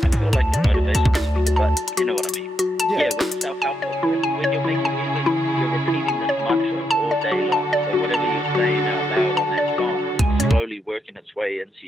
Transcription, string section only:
3.62 C#3 C#4 E4 G#4
6.91 D3 D4 F#4 A4
10.19 C#3 C#4 E4 G#4

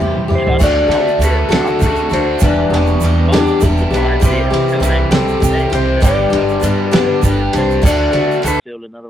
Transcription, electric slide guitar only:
0.35 C5
0.64 D5
1.24 B4
1.53 A4
2.14 C5
2.44 D5
3.96 B4
4.26 C5
4.85 B4
5.14 A4
5.75 C5
6.05 D5
7.58 C5
7.87 D5
8.48 B4

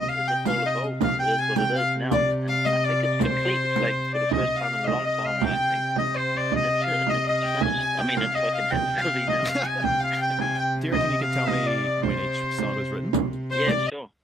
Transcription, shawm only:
Already playing: D#5
0.09 F5
0.28 G5
0.47 F5
0.66 D#5
1.03 F5
1.19 G5
1.39 G#5
1.57 G5
1.77 F5
2.13 D5
2.49 F5
2.66 D#5
2.85 D5
3.03 D5
3.23 C5
4.14 D5
4.32 D#5
4.61 F5
4.87 D#5
5.06 D#5
5.25 F5
5.45 G5
5.99 D#5
6.16 C5
6.37 D5
6.56 D#5
6.84 F5
7.10 D#5
7.29 D#5
7.62 G#5
7.99 G5
8.17 F5
8.35 D#5
8.54 F5
8.71 G5
9.01 F5
9.29 D#5
9.48 F5
9.68 G#5
9.84 G5
10.04 F5
10.22 G5
10.41 G#5
10.58 G5
10.92 D#5
11.22 F5
11.48 D#5
11.67 D5
12.02 C5
13.52 C5
13.70 D5

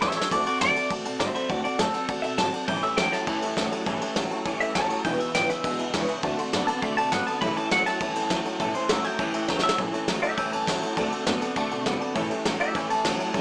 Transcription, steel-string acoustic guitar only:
0.01 A2 E3 G3 C#4 G4 A4
0.16 G3 C#4 G4 A4
0.31 D3 A3 C4 F#4 A4
0.46 C4 F#4 A4
0.61 D3 A3 C4 F#4 A4
0.75 C4 F#4 A4
0.90 A3 C4 F#4 A4
1.05 C4 F#4 A4
1.19 D3 A3 C4 F#4 A4
1.34 C4 F#4 A4
1.49 D3 A3 C4 F#4 A4
1.64 C4 F#4 A4
1.79 D3 A3 C4 F#4 A4
1.93 C4 F#4 A4
2.08 A3 C4 F#4 A4
2.23 C4 F#4 A4
2.38 D3 A3 C4 F#4 A4
2.55 C4 F#4
2.68 A2 E3 G3 C#4 G4 A4
2.82 G3 C#4 G4 A4
2.97 A2 E3 G3 C#4 G4 A4
3.13 G3 C#4 G4 A4
3.27 G3 C#4 G4 A4
3.41 G3 C#4 G4 A4
3.56 A2 E3 G3 C#4 G4 A4
3.71 G3 C#4 G4 A4
3.85 A2 E3 G3 C#4 G4 A4
4.00 G3 C#4 G4 A4
4.15 A2 E3 G3 C#4 G4 A4
4.30 G3 C#4 G4 A4
4.44 G3 C#4 G4 A4
4.60 G3 C#4 G4 A4
4.75 A2 E3 G3 C#4 G4 A4
4.89 G3 C#4 G4 A4
5.05 E3 G#3 D4 E4 B4
5.19 D4 E4 B4
5.34 E3 G#3 D4 E4 B4
5.49 D4 E4 B4
5.63 G#3 D4 E4 B4
5.78 D4 E4 B4
5.93 E3 G#3 D4 E4 B4
6.08 D4 E4 B4
6.22 D3 A3 C4 F#4 A4
6.37 C4 F#4 A4
6.52 D3 A3 C4 F#4 A4
6.67 C4 F#4 A4
6.82 A3 C4 F#4 A4
6.97 C4 F#4 A4
7.11 D3 A3 C4 F#4 A4
7.26 C4 F#4 A4
7.41 A2 E3 G3 C#4 E4 A4
7.56 G3 C#4 E4 A4
7.70 A2 E3 G3 C#4 E4 A4
7.85 G3 C#4 E4 A4
8.00 G3 C#4 E4 A4
8.14 G3 C#4 E4 A4
8.29 A2 E3 G3 C#4 E4 A4
8.44 G3 C#4 E4 A4
8.59 A2 E3 G3 C#4 E4 A4
8.73 G3 C#4 E4 A4
8.88 A2 E3 G3 C#4 E4 A4
9.04 G3 C#4 E4 A4
9.19 G3 C#4 E4 A4
9.33 G3 C#4 E4 A4
9.48 A2 E3 G3 C#4 E4 A4
9.63 G3 C#4 E4 A4
9.79 A2 E3 G3 C#4 E4 A4
9.93 G3 C#4 E4 A4
10.08 A2 E3 G3 C#4 E4 A4
10.23 G3 C#4 E4 A4
10.37 G3 C#4 E4 A4
10.52 G3 C#4 E4 A4
10.67 A2 E3 G3 C#4 E4 A4
10.82 G3 C#4 E4 A4
10.97 D3 A3 C4 F#4 A4
11.12 C4 F#4 A4
11.27 D3 A3 C4 F#4 A4
11.41 C4 F#4 A4
11.55 A3 C4 F#4 A4
11.71 C4 F#4 A4
11.86 D3 A3 C4 F#4 A4
12.00 C4 F#4 A4
12.15 A2 E3 G3 C#4 G4 A4
12.29 G3 C#4 G4 A4
12.44 A2 E3 G3 C#4 G4 A4
12.59 G3 C#4 G4 A4
12.74 G3 C#4 G4 A4
12.89 G3 C#4 G4 A4
13.04 A2 E3 G3 C#4 G4 A4
13.19 G3 C#4 G4 A4
13.34 A2 E3 G3 C#4 G4 A4

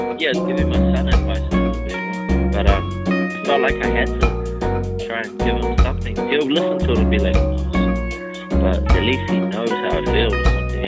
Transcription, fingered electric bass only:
0.59 D#2
0.75 C#2
1.12 C#2
1.52 A#1
2.29 C#2
2.68 F#1
3.70 G#1
3.85 A#1
4.23 A#1
4.63 F#1
5.41 A#1
5.79 F1
6.82 D#2
6.97 C#2
7.35 C#2
7.75 A#1
8.54 C#2
8.90 F#1
9.92 G#1
10.08 B1
10.46 B1

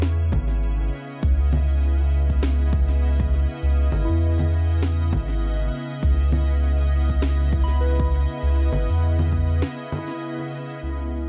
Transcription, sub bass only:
Already playing: E2
0.33 G#1
1.23 C#2
3.62 C#2
3.92 G#1
4.09 E2
5.13 G#1
6.03 C#2
8.43 C#2
8.72 G#1
8.89 E2
10.82 C#2

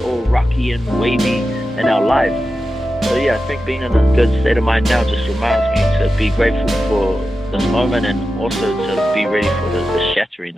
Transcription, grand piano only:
Already playing: G3 A3 C4 D4 E4 A4 B4 C5
0.87 G#3 C4 D4
0.93 F4
1.24 C5
1.80 C4 E4 E5
2.16 D5
3.06 C5
3.90 G3 A3 D4
3.95 E4
4.89 C5
5.50 E5
5.82 D5
6.36 A3 C4 D4
6.72 C5
7.53 G3
7.57 C4 C#4
7.64 F4
8.56 G4
8.78 A#4
8.97 D#5
9.25 C5
9.46 C#5
9.67 F4
9.89 A4

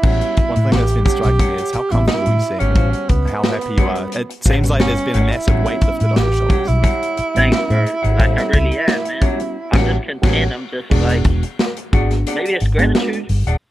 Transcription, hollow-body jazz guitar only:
0.03 G4 C#5 F#5
0.56 muted hollow-body jazz guitar stroke
0.89 muted hollow-body jazz guitar stroke
1.05 G4 C#5 F#5
1.39 G4 C#5 F#5
1.73 muted hollow-body jazz guitar stroke
1.92 muted hollow-body jazz guitar stroke
2.08 muted hollow-body jazz guitar stroke
2.26 muted hollow-body jazz guitar stroke
2.60 G4 C#5 F#5
2.76 F#4 C5 F5
2.89 G4 C#5 F#5
3.28 muted hollow-body jazz guitar stroke
3.62 muted hollow-body jazz guitar stroke
3.78 G4 C#5 F#5
3.96 muted hollow-body jazz guitar stroke
4.30 muted hollow-body jazz guitar stroke
4.46 G4 C#5 F#5
4.64 muted hollow-body jazz guitar stroke
4.80 muted hollow-body jazz guitar stroke
4.97 muted hollow-body jazz guitar stroke
5.14 G4 C#5 F#5
5.32 muted hollow-body jazz guitar stroke
5.47 G4 C#5 F#5
5.99 muted hollow-body jazz guitar stroke
6.32 muted hollow-body jazz guitar stroke
6.49 G4 C#5 F#5
6.67 muted hollow-body jazz guitar stroke
6.82 G4 C#5 F#5
7.17 muted hollow-body jazz guitar stroke
7.35 muted hollow-body jazz guitar stroke
7.51 muted hollow-body jazz guitar stroke
7.69 muted hollow-body jazz guitar stroke
8.03 G4 C#5 F#5
8.19 F#4 C5 F5
8.32 G4 C#5 F#5
8.72 muted hollow-body jazz guitar stroke
9.05 muted hollow-body jazz guitar stroke
9.22 G4 C#5 F#5
9.40 muted hollow-body jazz guitar stroke
9.74 G4 C#5 F#5
10.24 G4 C#5 F#5
10.92 G#4 D5 F#5
11.44 muted hollow-body jazz guitar stroke
11.78 muted hollow-body jazz guitar stroke
11.94 G#4 D5 F#5
12.11 muted hollow-body jazz guitar stroke
12.27 G#4 D5 F#5
12.61 muted hollow-body jazz guitar stroke
12.79 muted hollow-body jazz guitar stroke
12.95 muted hollow-body jazz guitar stroke
13.14 muted hollow-body jazz guitar stroke
13.47 G#4 D5 F#5

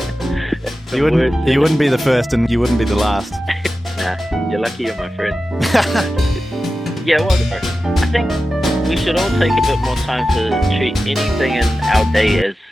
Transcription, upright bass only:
0.00 A#1
0.33 A1
0.98 C2
1.31 D2
2.31 C2
3.17 muted upright bass stroke
3.31 F2
4.31 F#2
4.97 F#2
5.31 F2
6.30 A2
7.30 A#2
7.50 muted upright bass stroke
7.63 F2
7.96 D#2
8.29 D2
8.63 C2
8.96 A1
9.29 G1
9.63 A#1
9.96 D2
10.29 E2
10.61 F#2
10.82 muted upright bass stroke
10.95 G#2
11.28 D#2
11.61 D2
11.94 D#2
12.27 G#1

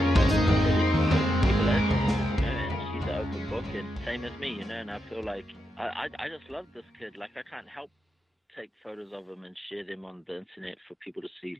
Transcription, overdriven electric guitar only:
Already playing: G#3 C#4 F4 A#4
0.15 G#3
0.46 C4
0.79 C4
1.10 G#3
1.42 C4
1.73 A#4
2.06 C4
2.38 C#3
2.69 C#3
3.01 G#3
3.34 C#4
3.65 G#3
3.96 C#4
4.28 G#4
4.60 C#4
4.92 F4
5.23 F#3
5.55 C#4
5.88 C#4
6.19 F#3
6.50 C#4
6.83 A#4
7.15 C#4
7.46 F#4

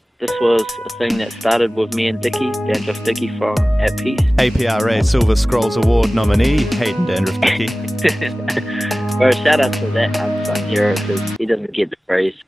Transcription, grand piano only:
0.28 B4
2.33 G#4
3.57 D#5
5.62 G#4
6.85 B3 B4
8.91 G#3 G#4
10.14 D#4 D#5

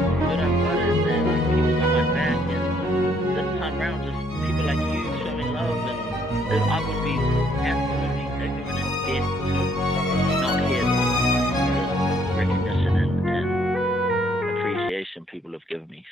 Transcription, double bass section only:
0.03 F1
0.38 F1
0.73 F1
1.07 D#2
1.42 D#2
1.78 D#2
2.13 F1
2.84 F#1
3.22 C#2
4.33 D#2
5.06 C#2
5.23 A#1
5.41 B1
5.59 A#1
6.12 G1
6.30 A#1
6.47 G#1
6.82 G#1
7.18 B1
7.54 C#2
7.92 C#2
8.30 C#2
8.67 F#1
9.04 F#1
9.40 F#1
9.76 F#1
10.11 F#1
10.46 F#1
10.82 B1
11.17 B1
11.54 C#2
11.91 F#1
12.31 F#1
12.70 F#1

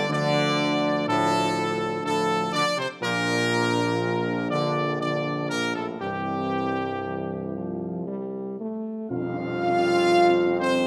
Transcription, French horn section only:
Already playing: G3
0.11 F3 D4
1.07 F3 D4
2.04 F3 D4
3.01 F3 D4
5.00 F3 D4
6.01 E3 C4
7.04 E3
7.54 F3
8.06 G3
8.58 A3
9.10 F4
10.60 C4

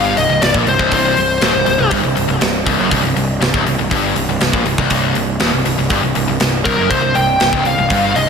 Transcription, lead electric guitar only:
Already playing: F5
0.17 D#5
0.42 D5
0.69 C5
0.94 C5
6.65 A#4
6.90 C5
7.15 G5
7.67 F5
8.16 D#5

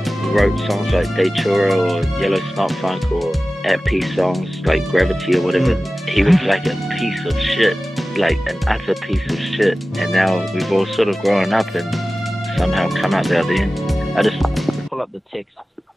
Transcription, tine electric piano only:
Already playing: A2 G3 A3 C4 E4 F4
0.21 A2 E3 G3 A3 C4
0.26 F4
0.37 A2 G3 A3 C4 E4
0.41 F4
2.01 C#3 D3 F3 A3
2.06 F#3 E4
3.99 D3 F#3 A3 C#4
4.03 E4
4.64 C#3 D3 F#3 A3
4.68 E4
6.63 D3 F#3 A3 C#4
6.67 E4
7.29 C#3 G3 A3 B3
7.33 E4
9.25 C#3 G3 A3 B3
9.30 E4
9.92 A2 G3 A3 C4 E4
9.96 F4
11.90 A2 F3 G3 A3 C4
11.94 F4
12.56 D3 F#3 A3 C#4
12.60 E4
12.89 C#3 D3 F#3 A3
12.93 E4
13.54 D3 F#3 A3 C#4
13.59 E4

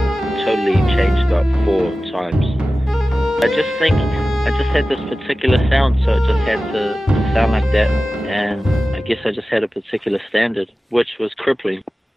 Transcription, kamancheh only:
Already playing: G#4
0.19 G4
0.72 F4
1.28 E4
1.36 F4
1.41 E4
2.87 G#4
2.93 A#4
3.01 G#4
3.11 A#4
3.38 C5
3.91 G#4
6.03 A#4
6.30 G#4
6.57 G4
6.62 F4
6.71 G4
7.11 G4
7.63 C5
8.65 C5

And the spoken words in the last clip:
totally changed about four times. I just think I just had this particular sound, so it just had to, to sound like that. And I guess I just had a particular standard, which was crippling